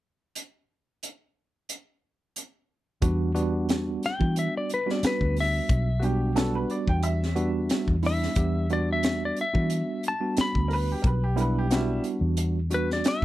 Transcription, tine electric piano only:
3.02 G3 B3 D4 F#4
3.35 G3 B3 D4 F#4
4.20 G3 B3 D4 F#4
4.86 G3 B3 D4 F#4
6.02 G3 B3 D4 F#4
6.35 G3 B3 D4 F#4
7.36 G3 B3 D4 F#4
8.03 G3 B3 D4 E4
8.36 G3 B3 D4 G4
8.70 G3 B3 D4 F#4
9.54 G3 B3 D4 F#4
10.20 G3 B3 D4 F#4
11.36 G3 B3 D4 E4
11.70 G3 B3 D4 F#4
12.70 G3 B3 D4 F#4

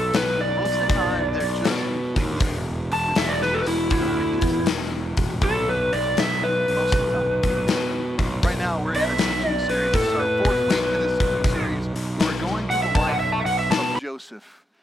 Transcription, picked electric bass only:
Already playing: B1
0.14 B1
0.65 B1
0.89 B1
1.41 B1
1.65 B2
2.16 D#2
2.40 E1
2.91 E1
3.15 E1
3.65 E1
3.91 D2
4.42 E2
4.65 E1
5.17 E1
5.42 B1
5.93 B1
6.17 B1
6.68 B1
6.92 B1
7.43 B1
7.67 B2
8.18 B1
8.43 B1
8.93 B1
9.17 B1
9.68 B1
9.93 A2
10.45 B2
10.68 B1
11.20 B1
11.44 B1
11.95 B1
12.19 B1
12.70 B1
12.95 B1
13.45 B1
13.70 B2

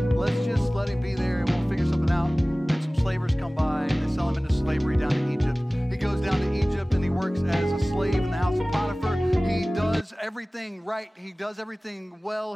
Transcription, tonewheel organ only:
Already playing: F#3 G#3 B3 D4
1.16 F#3 G#3 B3 D4
1.77 F#3 A#3 C#4 F4
3.58 F#3 A#3 C#4 D#4
4.49 G#3 B3 D#4 F#4
6.00 G#3 B3 D#4 G#4
6.90 A#3 C#4 D#4 G#4
7.20 A#3 C#4 D#4 G#4
9.32 A#3 C#4 D#4 A#4
9.62 A#3 C#4 D#4 G#4

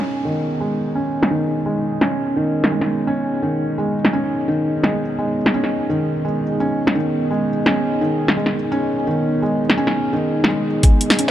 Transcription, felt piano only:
Already playing: C#4
0.25 D#3
0.60 G#3
0.95 C#4
1.31 D#3
1.66 G#3
2.01 C#4
2.36 D#3
2.72 G#3
3.07 C#4
3.42 D#3
3.78 G#3
4.13 C#4
4.48 D#3
4.83 G#3
5.19 G#3
5.54 C#4
5.89 D#3
6.25 G#3
6.60 C#4
6.95 D#3
7.31 G#3
7.66 C#4
8.01 D#3
8.37 G#3
8.72 C#4
9.07 D#3
9.42 G#3
9.78 C#4
10.13 D#3
10.48 G#3
10.84 G#3
11.19 C#4

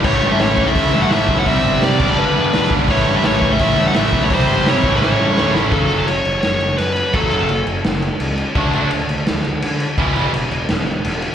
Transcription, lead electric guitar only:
0.05 C#5
0.32 E5
0.41 C#5
0.67 E5
1.02 F#5
1.12 E5
1.39 F#5
1.47 E5
1.84 D5
2.10 D5
2.18 B4
2.91 C#5
3.16 E5
3.25 C#5
3.52 E5
3.87 F#5
3.96 E5
4.24 C#5
4.34 C5
4.70 C#5
4.96 B4
5.03 C#5
5.73 A4
6.07 C#5
6.41 C#5
6.78 B4
7.14 A4

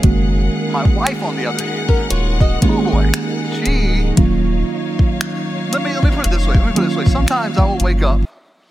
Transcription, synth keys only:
Already playing: C#5 F5
0.02 D#3 G#3 A#3 C#4 F#4
2.61 D#3 G#3 A#3 C#4 G4
2.70 G#4
4.16 D#3 F#3 A#3 C#4 F4
6.75 D#3 F#3 A#3 C#4 F4

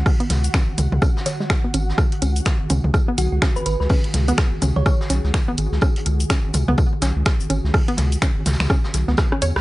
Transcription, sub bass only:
0.30 C#2
0.68 G#1
0.78 C#2
0.92 C#2
1.74 G#1
2.22 C#2
2.60 G#1
2.70 C#2
2.84 C#2
3.18 B1
3.32 C#2
3.56 G#1
3.66 G#1
3.80 C#2
4.14 C#2
4.52 G#1
4.62 C#2
4.76 C#2
5.10 B1
5.24 C#2
5.48 G#1
5.58 G#1
5.72 C#2
6.06 C#2
6.44 G#1
6.54 C#2
6.68 C#2
7.02 B1
7.16 C#2
7.40 G#1
7.50 G#1
7.64 C#2
7.98 C#2
8.36 G#1
8.46 C#2
8.60 C#2
8.94 B1
9.08 C#2
9.42 E2
9.56 C#2

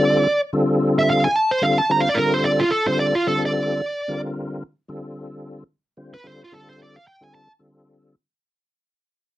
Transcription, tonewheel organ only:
Already playing: D3 G3 C4 F4 A4
0.53 D3 G3 C4 F4 A4
1.62 D3 G3 C4 F4 A4
1.89 D3 G3 C4 F4 C5
2.17 D3 G3 C4 F4 A4
2.86 D3 G3 C4 F4 A4
3.27 D3 G3 C4 F4 A4
4.08 D3 G3 C4 F4 A#4
4.88 D3 G3 C4 F4 A4
5.97 D3 G3 C4 F4 C5
6.24 D3 G3 C4 F4 A4
6.52 D3 G3 C4 F4 A4
7.21 D3 G3 C4 F4 A4
7.59 D3 G3 C4 F4 A4

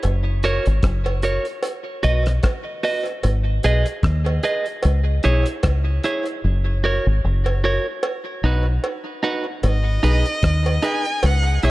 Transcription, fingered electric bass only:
0.05 F#1
0.67 G#1
0.84 F#1
2.04 B1
3.24 G#1
3.64 B1
4.04 D#2
4.85 C#2
5.25 B1
5.64 C#2
6.44 F#1
7.07 G#1
7.24 F#1
8.44 B1
9.64 G#1
10.04 B1
10.44 D#2
11.24 C#2
11.63 B1

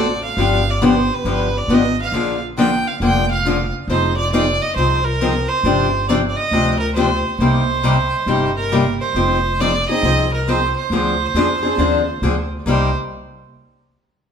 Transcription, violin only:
Already playing: D5
0.25 F5
0.70 D5
0.85 C5
1.14 B4
1.57 D5
1.73 D#5
2.02 F5
2.58 G5
2.87 F5
3.04 G5
3.31 F5
3.90 C5
4.17 D5
4.33 D5
4.62 D#5
4.76 C5
5.04 A#4
5.48 C5
6.08 D5
6.29 D5
6.36 D#5
6.80 A#4
6.95 C5
7.40 C5
8.56 A#4
9.01 C5
9.60 D5
9.89 D#5
10.34 A#4
10.49 C5
10.77 C5
12.68 C5

